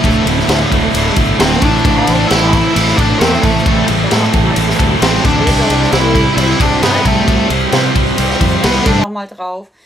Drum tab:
CC |----------------|----------------|----------------|x---------------|
RD |x-x-x-x-x-x-x-x-|x-x-x-x-x-x-x-x-|x-x-x-x-x-x-x-x-|--x-x-x-x-x-x-x-|
SD |---oo-------o---|----o----o--o---|----o----o--o---|---oo-------o---|
BD |o-----o---o---o-|o-----o---o---o-|o-----o---o---o-|o-----o---o---o-|

CC |----------------|
RD |x-x-x-x-x-x-x-x-|
SD |----o----o--o---|
BD |o-----o---o---o-|